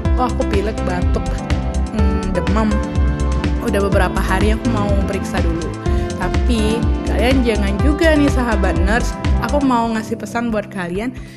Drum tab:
HH |xxxxxxxxxxxxxxxx|xxxxxxxxxxxxxxxx|xxxxxxxxxxxxxxxx|xxxxxxxxxxxxxxxx|
SD |----o-------o---|----o------oo---|----o-------o---|----o------oo---|
T1 |-------o-o------|-------o--------|-------o-o------|-------o--------|
BD |o---o---o---o---|o---o---o---o---|o---o---o---o---|o---o---o---o---|

HH |xxxxxxxxxxxxxxxx|
SD |----o-------o---|
T1 |-------o-o------|
BD |o---o---o---o---|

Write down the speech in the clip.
oh aku pilek batuk hmm, demam udah beberapa hari aku mau periksa dulu. Tapi kalian jangan juga nih sahabat nurse. Aku mau ngasih pesan buat kalian.